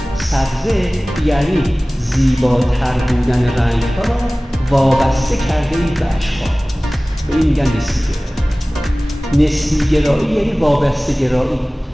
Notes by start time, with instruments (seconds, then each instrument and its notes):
Already playing: wobble bass G1, synth stab A#3 D4 G4 A#4
0.21 kick, snare, clap, closed hi-hat
0.35 closed hi-hat
0.46 closed hi-hat, open hi-hat
0.69 wobble bass G2, synth stab A#3 D4 G4 C5, kick, closed hi-hat
0.83 snare, clap, closed hi-hat
0.93 closed hi-hat, open hi-hat
1.07 synth stab A#3 D4 G4 C5, snare, closed hi-hat
1.17 marimba D4, kick, snare, clap, closed hi-hat
1.31 snare, closed hi-hat
1.40 snare, closed hi-hat, open hi-hat
1.55 synth stab A#3 D4 G4 A#4
1.65 kick, closed hi-hat
1.79 snare, closed hi-hat
1.89 wobble bass G1, closed hi-hat, open hi-hat
2.13 kick, snare, clap, closed hi-hat
2.27 snare, clap, closed hi-hat
2.37 marimba A#3, snare, closed hi-hat, open hi-hat
2.50 marimba A#3, closed hi-hat
2.62 wobble bass G1, synth stab A#3 D4 G4 A#4, kick, closed hi-hat
2.75 wobble bass G1, closed hi-hat
2.85 closed hi-hat, open hi-hat
2.99 synth stab A#3 D4 G4 A#4, closed hi-hat
3.09 wobble bass A#1, kick, snare, clap, closed hi-hat
3.23 snare, closed hi-hat
3.33 wobble bass A#1, closed hi-hat, open hi-hat
3.47 synth stab A#3 D4 G4 A#4, snare
3.57 kick, closed hi-hat
3.71 wobble bass G1, snare, closed hi-hat
3.81 synth stab A#3 D4 G4 A#4, snare, closed hi-hat, open hi-hat
4.05 kick, snare, clap, closed hi-hat
4.19 closed hi-hat
4.30 closed hi-hat, open hi-hat
4.53 wobble bass G2, synth stab A#3 D4 G4 C5, kick, closed hi-hat
4.67 snare, clap, closed hi-hat
4.77 closed hi-hat, open hi-hat
4.91 synth stab A#3 D4 G4 C5, snare, closed hi-hat
5.01 wobble bass G1, marimba D4, kick, snare, clap, closed hi-hat
5.15 snare, closed hi-hat
5.25 wobble bass G1, snare, closed hi-hat, open hi-hat
5.39 synth stab A#3 D4 G4 A#4, closed hi-hat
5.49 kick, closed hi-hat
5.63 snare, closed hi-hat
5.73 wobble bass G1, synth stab A#3 D4 G4 A#4, closed hi-hat, open hi-hat
5.87 closed hi-hat
5.97 kick, snare, clap, closed hi-hat
6.11 snare, clap, closed hi-hat
6.21 wobble bass G1, snare, closed hi-hat, open hi-hat
6.35 closed hi-hat
6.45 wobble bass A#1, synth stab A#3 D4 F4 A#4, kick, closed hi-hat, maracas
6.59 wobble bass A#1, closed hi-hat, maracas
6.69 closed hi-hat, open hi-hat, maracas
6.83 synth stab A#3 D4 F4 A#4, closed hi-hat, maracas
6.93 wobble bass D2, kick, snare, clap, closed hi-hat, maracas
7.07 snare, closed hi-hat
7.17 wobble bass D2, closed hi-hat, open hi-hat, maracas
7.31 synth stab A#3 D4 F4 G#4, snare, maracas
7.41 kick, closed hi-hat, maracas
7.55 wobble bass A#1, snare, closed hi-hat
7.65 synth stab A#3 D4 F4 A#4, snare, closed hi-hat, open hi-hat, maracas
7.80 maracas
7.89 kick, snare, clap, closed hi-hat, maracas
8.03 closed hi-hat, maracas
8.13 closed hi-hat, open hi-hat, maracas
8.27 maracas
8.37 wobble bass A#1, synth stab A#3 D4 F4 C5, kick, closed hi-hat, maracas
8.51 snare, clap, closed hi-hat, maracas
8.61 closed hi-hat, open hi-hat, maracas
8.75 synth stab A#3 D4 F4 C5, snare, closed hi-hat, maracas
8.85 marimba D4, kick, snare, clap, closed hi-hat, maracas
8.99 snare, closed hi-hat
9.09 snare, closed hi-hat, open hi-hat, maracas
9.23 synth stab A#3 D4 F4 A#4, maracas
9.33 kick, closed hi-hat, maracas
9.47 snare, closed hi-hat, maracas
9.57 wobble bass A#1, closed hi-hat, open hi-hat, maracas
9.71 maracas
9.81 kick, snare, clap, closed hi-hat, maracas
9.95 snare, clap, closed hi-hat, maracas
10.05 marimba A#3, snare, closed hi-hat, open hi-hat, maracas
10.19 marimba A#3, closed hi-hat, maracas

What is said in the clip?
سبزه یعنی زیباتر بودن رنگ ها را وابسته کرده ای به اشخاص. به این میگن نسبی گرایی نسبی گرایی یعنی وابسته گرایی.